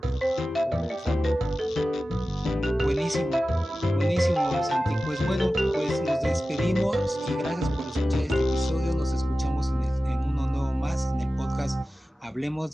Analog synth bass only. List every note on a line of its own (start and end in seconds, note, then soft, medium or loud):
0.03 0.17 C2 medium
0.72 0.86 E2 medium
1.06 1.34 D2 loud
1.41 1.55 G1 medium
2.10 2.24 B1 medium
2.27 2.43 G1 medium
2.45 2.61 A1 medium
2.62 2.78 B1 medium
2.79 2.93 C2 loud
3.49 3.62 E2 medium
3.83 4.10 G2 loud
4.17 4.31 F2 loud
4.86 5.00 A2 medium
5.20 5.48 C2 loud
5.55 5.69 C2 loud
6.24 6.38 E2 medium
6.59 6.86 A1 loud
6.93 7.07 G1 loud
7.62 7.76 B1 medium
7.96 8.24 D2 loud
8.30 11.81 C2 loud